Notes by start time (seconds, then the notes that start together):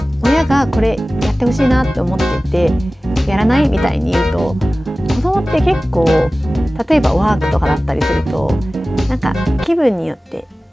0.00 C#2, closed hi-hat
0.13 muted clean electric guitar stroke, closed hi-hat
0.24 F#3 D#4 A#4, muted clean electric guitar stroke, kick, snare, closed hi-hat, tambourine
0.36 D#2, muted clean electric guitar stroke, closed hi-hat
0.49 F#1 D#3 A#3 C#4 F#4, open hi-hat
0.61 G1 D#3 A#3 C#4 F#4, closed hi-hat
0.72 G#1 D#3 G#3 C4 F#4, kick, closed hi-hat
0.85 muted clean electric guitar stroke, closed hi-hat
0.97 D#3 G#3 C4 G#4, closed hi-hat
1.08 F#1 D#3 G#3 C4 F#4, closed hi-hat
1.21 G#1, kick, snare, closed hi-hat, tambourine
1.33 muted clean electric guitar stroke, closed hi-hat
1.45 G#1 D#3 G#3 C4 G#4, closed hi-hat
1.57 G#3 F#4 C5, muted clean electric guitar stroke, closed hi-hat
1.70 C2 D#3 G#3 C4 F#4, kick, closed hi-hat
1.82 G#3 F#4 C5, muted clean electric guitar stroke, closed hi-hat
1.95 B1, muted clean electric guitar stroke, closed hi-hat
2.07 D#3 G#3 C4 F#4, closed hi-hat
2.18 D#3 G#3 C4 F#4 C5, kick, snare, closed hi-hat, tambourine
2.30 C2, muted clean electric guitar stroke, closed hi-hat
2.44 C#2, muted clean electric guitar stroke, open hi-hat
2.56 D2 D#3 G#3 C4 F#4, closed hi-hat
2.68 D#2 F#3 A#3 C#4 F#4, kick, closed hi-hat
2.80 muted clean electric guitar stroke, closed hi-hat
2.92 muted clean electric guitar stroke, closed hi-hat
3.03 A#1 F#3 A#3 C#4 F#4, closed hi-hat
3.16 C#2, muted clean electric guitar stroke, kick, snare, closed hi-hat, tambourine
3.28 F#3 A#3 C#4 G#4, closed hi-hat
3.40 C#2 F#3 A#3 C#4 F#4, closed hi-hat
3.51 F#3 D#4 A#4, muted clean electric guitar stroke, closed hi-hat
3.64 D#2, muted clean electric guitar stroke, kick, closed hi-hat
3.76 F#3 A#3 C#4 D#4 G#4 A#4, closed hi-hat
3.88 C#2, muted clean electric guitar stroke, closed hi-hat
4.01 muted clean electric guitar stroke, closed hi-hat
4.12 F#3 D#4 A#4, kick, snare, closed hi-hat, tambourine
4.24 D#2, muted clean electric guitar stroke, closed hi-hat
4.37 F#1 F#3 A#3 C#4 F#4, snare, open hi-hat
4.49 G1, muted clean electric guitar stroke, closed hi-hat
4.61 G#1 D#3 G#3 C4 F#4, kick, closed hi-hat
4.73 muted clean electric guitar stroke, closed hi-hat
4.86 D#3 G#3 C4 G#4, closed hi-hat
4.96 F#1 D#3 G#3 C4 F#4, closed hi-hat
5.08 G#1, kick, snare, closed hi-hat, tambourine
5.21 muted clean electric guitar stroke, closed hi-hat
5.33 G#1 D#3 G#3 C4 G#4, closed hi-hat
5.45 G#3 F#4 C5, muted clean electric guitar stroke, closed hi-hat
5.57 C2 D#3 G#3 C4 F#4, kick, closed hi-hat
5.70 G#3 F#4 C5, muted clean electric guitar stroke, closed hi-hat
5.82 B1, muted clean electric guitar stroke, closed hi-hat
5.95 D#3 G#3 C4 F#4, closed hi-hat
6.06 D#3 G#3 C4 F#4 C5, kick, snare, closed hi-hat, tambourine
6.18 C2, muted clean electric guitar stroke, closed hi-hat
6.32 C#2, muted clean electric guitar stroke, open hi-hat
6.43 D2 D#3 G#3 C4 F#4, closed hi-hat
6.55 D#2 D#3 A#3 C#4 F#4, kick, closed hi-hat
6.67 muted clean electric guitar stroke, closed hi-hat
6.80 muted clean electric guitar stroke, closed hi-hat
6.90 A#1 D#3 A#3 C#4 F#4, closed hi-hat
7.03 C#2, kick, snare, closed hi-hat, tambourine
7.16 D#3 A#3 C#4 G#4, closed hi-hat
7.28 C#2 D#3 A#3 C#4 F#4, closed hi-hat
7.40 F#3 D#4 A#4, muted clean electric guitar stroke, closed hi-hat
7.52 D#2, muted clean electric guitar stroke, kick, closed hi-hat
7.64 D#3 F#3 A#3 C#4 D#4 G#4 A#4, closed hi-hat
7.76 C#2, muted clean electric guitar stroke, closed hi-hat
7.89 muted clean electric guitar stroke, closed hi-hat
8.00 F#3 D#4 A#4, kick, snare, closed hi-hat, tambourine
8.12 D#2, muted clean electric guitar stroke, closed hi-hat
8.25 F#1 D#3 A#3 C#4 F#4, open hi-hat
8.37 G1, muted clean electric guitar stroke, closed hi-hat
8.49 G#1 F#3 C4 D#4 G#4, kick, closed hi-hat
8.61 muted clean electric guitar stroke, closed hi-hat
8.74 F#3 C4 D#4 A#4, closed hi-hat
8.84 F#1 F#3 C4 D#4 G#4, closed hi-hat
8.97 G#1, kick, snare, closed hi-hat, tambourine
9.10 muted clean electric guitar stroke, closed hi-hat
9.22 G#1 F#3 C4 D#4 A#4, closed hi-hat
9.33 G#3 F#4 C5, muted clean electric guitar stroke, closed hi-hat
9.46 C2 F#3 C4 D#4 G#4, kick, closed hi-hat
9.58 G#3 F#4 C5, muted clean electric guitar stroke, closed hi-hat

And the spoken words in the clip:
親がこれやってほしいなって思っていてやらない？みたいに言うと子供って結構例えばワークとかだったりするとなんか気分によって